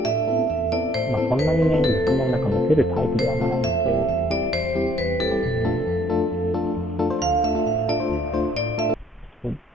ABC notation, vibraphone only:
X:1
M:4/4
L:1/8
Q:1/4=134
K:Ddor
V:1 name="Vibraphone"
e3 d c2 B2 | A c3 z2 c2 | e3 d c2 B A- | A6 z2 |
f e2 d3 d e |]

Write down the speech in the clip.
まあそんなにね、僕もなんかモテるタイプではないので、うん、そう、